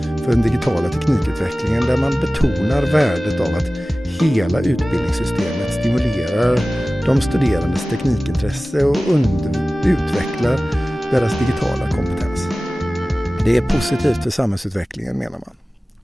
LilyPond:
<<
  \new Staff \with { instrumentName = "Alto saxophone" } { \time 4/4 \key ees \lydian \tempo 4 = 101 g'4. a'8 bes'2 | c''2.~ c''8 r8 | bes'4 d''4 d''4 c''8. bes'16 | g'4. r2 r8 |
g'4. bes'8 g'2 | a'2. f'4 | }
  \new Staff \with { instrumentName = "Synth keys" } { \time 4/4 \key ees \lydian << { r1 | r1 | r1 | r1 |
r1 | r2 r8 a''8 f''4 | } \\ { <ees bes d' g'>2.~ <ees bes d' g'>8 r8 | <f c' ees' a'>2. <f c' ees' a'>4 | <f bes d' bes'>2. <f bes d' g'>4 | <ees c' d' g'>2.~ <ees c' d' g'>8 <ees bes d' g'>8~ |
<ees bes d' g'>2.~ <ees bes d' g'>8 r8 | <ees a c' f'>1 | } >> }
  \new Staff \with { instrumentName = "Fingered electric bass" } { \clef bass \time 4/4 \key ees \lydian ees,8 r16 ees,16 r8 ees,8 ees8 r16 ees,16 ees,8 c,8 | f,8 r16 f,16 r8 f,8 f8 r16 f,16 r8 f,,8 | bes,,8 r16 bes,,16 r8 bes,,8 bes,8 r16 bes,,16 bes,,8 g,,8 | c,8 r16 c,16 r8 c,8 c8 r16 c,16 r8 ees,8~ |
ees,8 r16 ees,16 r8 ees,8 ees8 r16 bes,16 ees,8 c,8 | f,8 r16 f,16 r8 f,8 r16 f,16 a,16 c,16 ees,16 r16 f,16 ees,16 | }
  \new DrumStaff \with { instrumentName = "Drums" } \drummode { \time 4/4 hh16 hh16 <hh bd>16 hh16 <hh ss>16 hh16 hh16 hh16 <hh bd>16 hh16 hh16 hh16 <hh ss>16 hh16 hh16 hh16 | <hh bd>16 hh16 <hh bd>16 hh16 <hh ss>16 hh16 hh16 hh16 <hh bd>16 hh16 <hh bd>16 hh16 <hh ss>16 hh16 hh16 hh16 | <hh bd>16 hh16 <hh bd>16 hh16 <hh sn>16 hh16 hh16 hh16 <hh bd>16 hh16 hh16 hh16 <hh sn>16 hh16 hh16 hh16 | <hh bd>16 hh16 <hh bd>16 hh16 <hh sn>16 hh16 hh16 hh16 <hh bd>16 hh16 hh16 hh16 <hh sn>16 hh16 <hho bd>16 hh16 |
hh16 hh16 <hh bd>16 hh16 <hh sn>16 hh16 hh16 hh16 <hh bd>16 hh16 hh16 hh16 <hh sn>16 hh16 hho16 hh16 | <hh bd>16 hh16 <hh bd>16 hh16 <hh sn>16 hh16 hh16 hh16 <hh bd>16 hh16 <hh bd>16 hh16 <hh sn>16 hh16 hho16 hh16 | }
>>